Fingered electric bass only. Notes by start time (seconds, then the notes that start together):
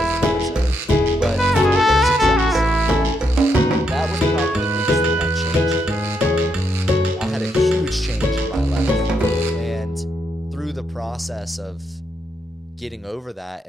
Already playing: E1
0.56 B1
0.90 E1
1.23 F#1
1.90 C#2
2.22 A1
2.55 A1
3.22 B1
3.55 D#2
3.89 E2
4.55 G#2
4.89 E2
5.21 E2
5.87 G#2
6.22 E2
6.55 F#2
7.22 A2
7.55 E2
7.88 A1
8.56 C#2
8.90 A1
9.22 E2